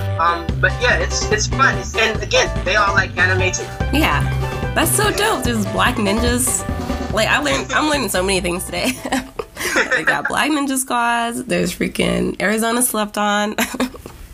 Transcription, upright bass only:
Already playing: G2
0.18 D2
0.48 C2
0.80 C2
1.21 C2
1.31 B1
1.51 B2
1.82 D2
2.14 A1
2.45 A1
2.87 A1
2.98 G1
3.18 G2
3.49 B1
3.80 C2
4.11 C2
4.53 C2
4.63 B1
4.83 B2
5.14 D2
5.45 A1
5.75 A1
6.17 D2
6.27 G1
6.49 F#2
6.69 E2
6.89 D2
7.10 C2
7.41 C2
7.93 B1
8.15 B1
8.56 B1
8.77 A1
9.08 A1
9.59 G1
9.81 G1
10.22 G1

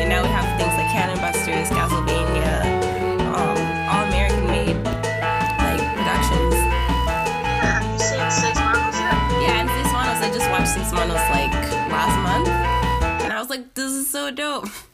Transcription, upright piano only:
0.04 G#3 G#4 B4
0.41 G3 G4 A4
0.60 E3 E4 E5
0.98 G3 G4 A4
1.34 G3 G4 A4
1.54 G3 G4 A4
1.91 D#3 D#4 D#5
2.27 F#3 F#4 A4
2.64 F#3 F#4 A4
3.00 F#3 F#4 A4
3.37 G#3 G#4 B4
3.56 E3 E4 E5
3.93 G#3 G#4 B4
4.29 G#3 G#4 B4
4.48 G#3 G#4 B4
4.85 E3 E4 E5
5.22 E3 E4 E5
5.59 D4 D5 D6
5.95 A3 A4 A5
6.33 B3 B4 B5
6.51 F3 F4 F5
6.69 B3 B4 B5
7.06 E4 E5 E6
7.24 B3 B4 B5
7.61 E4 E5 E6
7.80 A3 A4 A5
8.17 E3 E4 E5
8.55 D4 D5 D6
8.93 A3 A4 A5
9.29 B3 B4 B5
9.47 F3 F4 F5
9.66 B3 B4 B5
10.03 E4 E5 E6
10.21 B3 B4 B5
10.58 E4 E5 E6
10.76 A3 A4 A5
11.13 E3 E4 E5
11.52 D4 D5 D6
11.90 A3 A4 A5
12.27 B3 B4 B5
12.46 F3 F4 F5
12.64 B3 B4 B5
13.01 E4 E5 E6
13.20 B3 B4 B5

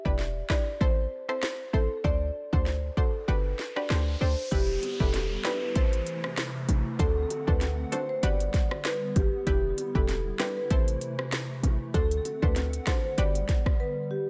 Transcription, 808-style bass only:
0.06 E1
0.81 A1
1.74 A1
2.05 D2
2.53 D2
3.28 G1
3.90 D2
4.21 D2
4.52 E1
5.00 E1
5.76 A1
6.69 A1
6.99 D2
7.48 D2
8.23 G1
9.16 G1
9.47 E1
9.95 E1
10.71 A1
11.63 A1
11.94 D2
12.43 D2
13.18 G1

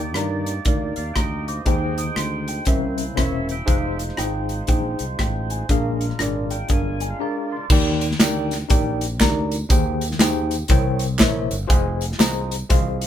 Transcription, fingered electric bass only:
Already playing: D#2
0.16 G2
0.66 D2
0.98 D#2
1.16 D2
1.66 D#2
2.17 D2
2.67 C2
3.18 E1
3.68 F1
4.19 G#1
4.68 A#1
5.00 C2
5.19 A1
5.69 A#1
6.20 G#1
6.70 G1
7.70 D#2
8.20 D2
8.70 A#1
9.21 D2
9.70 D#2
10.19 D#2
10.69 C2
11.20 A#1
11.51 G1
11.70 F1
12.19 C2
12.71 C2

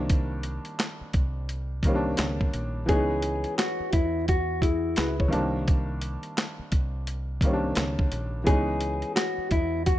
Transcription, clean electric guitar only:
2.89 G#4
3.58 F#4
3.93 E4
4.29 F#4
4.62 E4
8.47 G#4
9.16 F#4
9.52 E4
9.86 F#4

